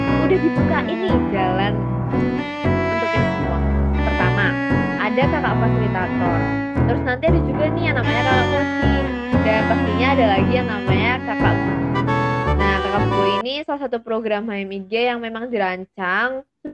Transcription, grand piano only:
0.07 0.29 B1 medium
0.07 0.29 B2 medium
0.07 0.29 C#3 medium
0.07 0.29 F#3 medium
0.07 0.29 B3 medium
0.07 0.29 D4 medium
0.59 0.80 F#1 medium
0.59 0.80 F#2 medium
0.59 0.80 C#3 medium
0.59 0.80 F#3 medium
0.59 0.80 B3 medium
0.59 0.80 D4 medium
1.10 1.31 E2 medium
1.10 1.31 D3 medium
1.10 1.31 E3 medium
1.10 1.31 G3 medium
1.10 1.31 B3 medium
1.10 1.32 E4 medium
1.33 2.09 B1 medium
1.33 2.09 B2 medium
1.33 2.08 D3 medium
1.33 2.08 G3 medium
1.33 2.09 B3 medium
1.33 2.10 E4 medium
1.93 2.00 D#2 soft
2.00 2.06 E2 medium
2.06 2.13 F2 medium
2.12 2.34 F#2 medium
2.12 2.34 D3 medium
2.12 2.34 F#3 medium
2.12 2.34 B3 medium
2.12 2.35 F#4 medium
2.64 2.86 F#2 medium
2.64 2.86 D3 medium
2.64 2.86 F#3 medium
2.64 2.86 B3 medium
2.64 2.86 F#4 medium
3.15 3.38 F#2 medium
3.15 3.37 C#3 medium
3.15 3.38 F#3 medium
3.15 3.38 A#3 medium
3.15 3.38 F#4 medium
3.39 4.15 C#2 medium
3.39 3.41 C#3 medium
3.39 4.15 C#3 medium
3.39 4.15 F#3 medium
3.39 4.16 A#3 medium
3.43 4.16 F#4 medium
4.18 4.41 B1 medium
4.18 4.41 B2 medium
4.18 4.41 D3 medium
4.18 4.41 A3 medium
4.18 4.41 B3 medium
4.18 4.41 F#4 medium
4.70 4.92 F#1 medium
4.70 4.92 F#2 medium
4.70 4.92 D3 medium
4.70 4.92 A3 medium
4.70 4.92 B3 medium
4.70 4.92 F#4 medium
5.21 5.44 E2 medium
5.21 5.44 E3 medium
5.21 5.44 F#3 medium
5.21 5.44 B3 medium
5.21 5.44 F#4 medium
5.46 6.21 B1 medium
5.46 6.21 B2 medium
5.46 6.20 E3 medium
5.46 6.21 F#3 medium
5.46 6.22 B3 medium
5.46 6.22 F#4 medium
6.06 6.12 F#1 medium
6.13 6.19 G1 medium
6.19 6.25 G#1 medium
6.25 6.47 A1 medium
6.25 6.47 A2 medium
6.25 6.47 C#3 medium
6.25 6.47 E3 medium
6.25 6.47 A3 medium
6.25 6.47 E4 medium
6.76 6.98 E1 medium
6.76 6.98 E2 medium
6.76 6.98 C#3 medium
6.76 6.98 E3 medium
6.76 6.98 A3 medium
6.76 6.98 E4 medium
7.27 7.50 D2 medium
7.27 7.50 D3 medium
7.27 7.49 F#3 medium
7.27 7.49 A3 medium
7.27 7.50 E4 medium
7.52 8.27 A1 medium
7.52 8.27 A2 medium
7.52 8.26 D3 medium
7.52 8.27 F#3 medium
7.52 8.27 A3 medium
7.52 8.28 E4 medium
8.31 8.52 F#2 medium
8.31 8.52 C#3 medium
8.31 8.53 F#3 medium
8.31 8.53 A#3 medium
8.31 8.52 F#4 medium
8.82 9.04 C#2 medium
8.82 9.04 C#3 medium
8.82 9.04 F#3 medium
8.82 9.04 A#3 medium
8.82 9.04 F#4 medium
9.33 9.55 F2 medium
9.33 9.55 C#3 medium
9.33 9.55 F3 medium
9.33 9.55 G#3 medium
9.33 9.56 F4 medium
9.58 10.33 F2 medium
9.58 10.32 C#3 medium
9.58 10.33 F3 medium
9.58 10.34 G#3 medium
9.58 10.34 F4 medium
10.37 10.59 F#2 medium
10.37 10.59 D3 medium
10.37 10.59 F#3 medium
10.37 10.59 B3 medium
10.37 10.59 F#4 medium
10.89 11.11 F#2 medium
10.89 11.11 D3 medium
10.89 11.11 F#3 medium
10.89 11.11 B3 medium
10.89 11.11 F#4 medium
11.40 11.63 A1 medium
11.40 11.63 A2 medium
11.40 11.63 C#3 medium
11.40 11.63 G3 medium
11.40 11.63 A3 medium
11.40 11.63 E4 medium
11.64 12.41 E1 medium
11.64 12.41 E2 medium
11.64 12.40 C#3 medium
11.64 12.40 G3 medium
11.64 12.41 A3 medium
11.68 12.42 E4 medium
12.45 12.67 D2 medium
12.45 12.67 D3 medium
12.45 12.67 F#3 medium
12.45 12.67 A3 medium
12.45 12.67 F#4 medium
12.97 13.19 A1 medium
12.97 13.19 A2 medium
12.97 13.19 D3 medium
12.97 13.19 F#3 medium
12.97 13.19 A3 medium
12.97 13.19 F#4 medium

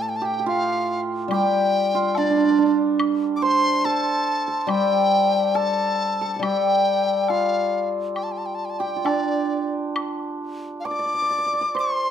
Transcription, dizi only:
0.02 0.11 A5 medium
0.09 0.18 G5 medium
0.16 0.27 A5 medium
0.25 0.47 G5 medium
0.48 1.01 F5 medium
1.33 2.19 G5 loud
2.18 2.80 D5 medium
3.36 3.44 D6 medium
3.43 3.86 C6 loud
3.85 4.61 A5 loud
4.61 4.72 A5 medium
4.70 5.57 G5 loud
5.56 6.34 A5 medium
6.34 6.44 A5 medium
6.43 7.31 G5 medium
7.30 7.89 F5 medium
8.15 8.25 G5 medium
8.23 8.33 A5 medium
8.32 8.39 G5 medium
8.38 8.47 A5 medium
8.46 8.56 G5 medium
8.55 8.67 A5 medium
8.65 8.71 G5 medium
8.70 8.81 A5 medium
8.79 9.07 G5 medium
9.05 9.73 D5 medium
10.80 10.87 F5 medium
10.86 11.76 D6 loud
11.79 12.11 C6 medium

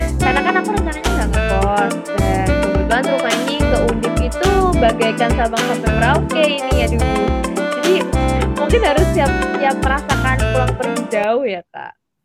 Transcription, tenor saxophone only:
0.22 0.62 F#4 loud
1.07 1.19 F4 medium
1.35 1.58 A3 loud
1.79 1.89 A#3 medium
2.07 2.17 D4 medium
2.20 2.33 E4 medium
2.48 2.89 D4 loud
3.05 3.45 E4 medium
3.61 3.85 D4 loud
4.05 4.15 E4 medium
4.34 4.44 D4 medium
4.46 4.59 F#4 medium
4.75 4.87 E4 medium
5.19 5.29 D4 medium
5.59 5.72 B3 medium
5.88 6.11 A3 loud
6.32 6.42 B3 medium
6.60 6.70 C4 medium
6.72 6.85 D4 medium
7.01 7.41 C4 loud
7.57 7.98 D4 medium
8.14 8.38 C4 loud
8.58 8.68 D4 medium
8.86 8.96 C4 medium
8.99 9.12 E4 medium
9.27 9.68 F#4 loud
10.12 10.25 F4 medium
10.40 10.64 A3 loud
10.84 10.95 A#3 medium
11.13 11.23 D4 medium

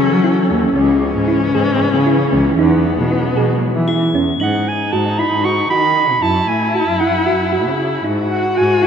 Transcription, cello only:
0.10 0.34 F#3 medium
0.50 0.73 D#2 medium
0.76 0.99 C#2 loud
1.15 1.38 G#2 medium
1.54 1.77 G#2 loud
1.93 2.16 C#3 loud
2.32 2.55 C#2 medium
2.58 2.82 E2 loud
2.97 3.21 B2 medium
3.36 3.59 B2 medium
3.75 3.98 E3 loud
4.14 4.38 E2 medium
4.40 4.64 G#2 medium
4.92 5.27 G#2 medium
5.31 5.66 G#2 medium
5.70 6.11 D#3 medium
6.09 6.21 B2 medium
6.22 6.46 F#2 medium
6.49 6.83 A2 medium
6.88 7.11 F#2 medium
7.27 7.68 F#2 medium
7.67 8.01 C#3 medium
8.05 8.28 G#2 medium
8.58 8.86 G#2 medium

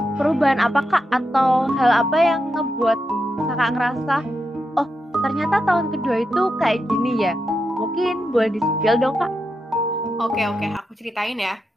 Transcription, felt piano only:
0.00 1.64 G#2 medium
0.24 1.35 E3 soft
0.53 1.64 G#3 soft
1.11 1.66 B3 soft
1.40 1.67 E3 medium
1.68 3.35 C#3 medium
1.96 3.07 G#3 soft
2.23 3.35 C#4 medium
2.81 3.37 F4 medium
3.09 3.38 G#3 medium
3.38 3.94 D#3 medium
3.68 3.95 B3 soft
3.95 5.10 D#3 medium
4.24 5.11 A#3 soft
4.54 5.12 D#4 soft
5.14 6.85 G#2 medium
5.43 6.56 D#3 soft
5.72 6.86 G#3 soft
6.31 6.87 B3 soft
6.60 6.89 D#3 soft
6.90 8.58 C#3 medium
7.19 8.30 G#3 soft
7.48 8.59 E4 soft
8.04 8.60 G#4 soft
8.33 8.61 G#3 soft
8.62 10.28 D#3 medium
8.90 10.00 A#3 soft
9.19 10.29 G4 soft
9.75 10.30 A#4 soft
10.04 10.31 A#3 soft
10.32 10.77 G#2 medium
10.60 10.77 D#3 soft

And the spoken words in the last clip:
perubahan apa Kak? Atau hal apa yang ngebuat Kakak ngerasa, oh ternyata tahun kedua itu kayak gini ya? Mungkin boleh di-spill dong Kak? Oke, oke. Aku ceritain ya.